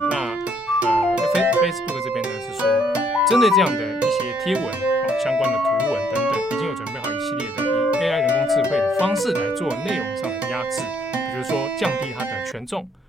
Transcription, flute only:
0.68 D6
0.84 A5
1.03 F5
1.20 D5
1.39 E5
1.55 C5
2.62 C#5
2.80 D5
2.97 G5
3.15 B5
3.32 D6
3.51 B5
4.80 C5
5.09 D5
5.27 E5
5.64 E5
5.87 D5
6.11 C#5
6.34 A4
7.65 C5
7.94 D5
8.11 E5
8.48 E5
8.71 D5
8.95 D5
9.19 B4

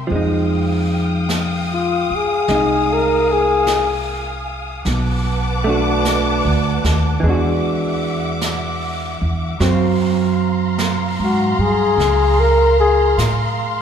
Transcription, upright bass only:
0.10 F2
2.10 muted upright bass stroke
2.48 C2
4.86 B1
6.45 D2
6.84 D#2
7.23 E2
9.21 E2
9.60 F#2
11.19 G#2
11.58 G2
11.97 C#2
13.18 A2

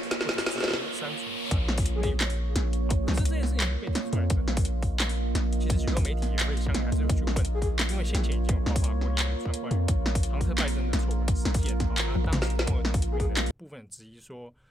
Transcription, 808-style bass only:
1.51 A#1
2.56 A#1
3.08 C2
4.13 F2
4.30 A#1
5.35 A#1
5.87 A#1
6.92 C2
7.10 A#1
8.14 A#1
8.66 C2
9.71 F2
9.89 A#1
10.93 A#1
11.46 A#1
11.94 A1
12.15 A#1
12.68 A#1

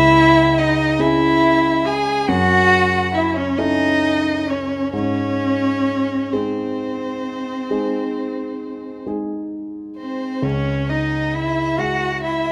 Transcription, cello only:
Already playing: E4
0.58 D#4
1.00 E4
1.85 G#4
2.28 F#4
3.15 E4
3.36 C#4
3.60 D#4
4.48 C#4
4.93 C#4
6.34 C4
9.99 C4
10.44 C#4
10.89 D#4
11.35 E4
11.79 F#4
12.23 E4

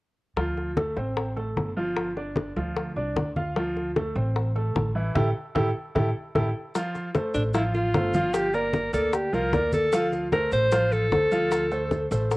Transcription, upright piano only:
0.37 F3 F4
0.77 A3 A4
0.96 C4 C5
1.36 A3 A4
1.77 F3 F4
2.17 D4 D5
2.56 F3 F4
2.96 D4 D5
3.36 F4 F5
3.56 F3 F4
3.96 A3 A4
4.16 C4 C5
4.55 A3 A4
4.95 E3 E4
5.15 E4 G4 A4
5.55 E4 G4 A4
5.95 E4 G4 A4
6.35 E4 G4 A4
6.75 F3 F4 F5
7.15 A3 A4 C5
7.54 F3 F4 F5
7.94 A3 A4 C5
8.14 F3 F4 F5
8.53 A#3 A#4 D5
8.93 A#3 A#4 D5
9.32 F3 F4 F5
9.53 A#3 A#4 D5
9.93 F3 F4 F5
10.33 A3 A4 C5
10.72 F3 F4 F5
11.12 A3 A4 C5
11.32 F3 F4 F5
11.71 A3 A4 C5
12.11 A3 A4 C5

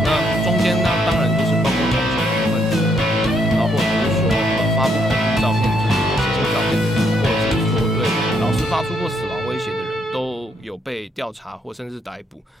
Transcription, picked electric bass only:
0.06 A1
0.31 A1
0.58 A1
0.85 A1
1.12 A1
1.38 A1
1.65 B1
1.92 C2
2.20 A1
2.46 A1
2.73 A1
2.98 A1
3.25 A1
3.51 A1
3.78 A1
4.05 G1
4.31 A1
4.59 A1
4.85 A1
5.10 A1
5.37 A1
5.64 A1
5.90 G1
6.18 C2
6.44 A1
6.72 A1
6.98 A1
7.25 A1
7.51 A1
7.78 A1
8.05 A1
8.32 B1

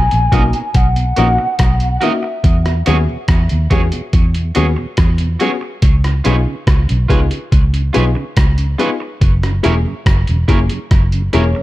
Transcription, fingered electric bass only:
0.13 A#1
0.33 B1
0.75 B1
1.18 A#1
1.60 B1
2.45 E2
2.88 D#2
3.29 E2
3.52 D#2
3.71 E2
4.14 E2
4.57 D#2
4.99 E2
5.83 C#2
6.26 B1
6.68 C#2
6.90 B1
7.10 C#2
7.53 C#2
7.96 B1
8.38 C#2
9.22 F#1
9.66 E1
10.07 F#1
10.29 E1
10.49 F#1
10.92 F#1
11.34 E1

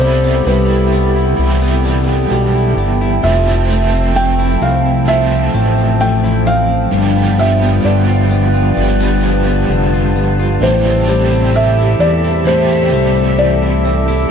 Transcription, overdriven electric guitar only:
0.00 G3 E4
1.37 E3 G3
1.43 B3 E4
3.22 F3 A3 C4 E4
3.71 A3 C4
5.05 F3 A3
5.11 C4
6.91 G2 D3 F3 G3 B3 G4
7.37 F3 G3 B3 G4
8.74 F3 G3
8.80 B3 G4
10.60 A2 E3 G3 C4 G4
11.06 G3 C4 G4
12.44 E3 G3
12.50 C4 G4

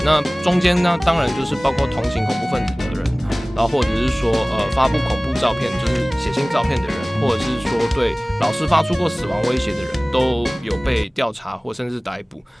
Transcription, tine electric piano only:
Already playing: D#3 G#3 C#4 F4
0.24 D#3 G#3 C#4 F4
0.76 D#3 G#3 C#4 G#4
1.27 D#3 G#3 C#4 D#4
1.77 C#3 F#3 B3 D#4
2.27 C#3 F3 F#3 B3
2.78 B2 E3 A3 D4
3.29 B2 A3 E4 F4
3.80 C3 F3 A#3 D#4
4.32 C3 F3 A#3 F4
4.83 C3 F3 A#3 D#4
5.33 C3 A#3 F4 F#4
5.85 C3 F3 A#3 D#4
6.36 C3 F3 A#3 C4
6.87 D#3 G#3 C#4 F4
7.39 D#3 G#3 C#4 D#4
8.40 D#3 G#3 C#4 F4
8.90 D#3 G#3 C#4 F4
9.15 D#3 G#3 C#4 F4
9.42 D#3 G#3 C#4 F4
9.92 D#3 G#3 C#4 F4
10.69 D#3 G#3 C#4 F4

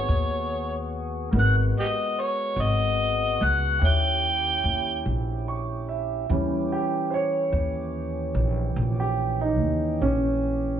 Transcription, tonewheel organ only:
Already playing: B3 F#4 G#4
1.33 G#3 B3 F#4
3.80 C#4 E4 G4
6.30 E3 C#4 G4

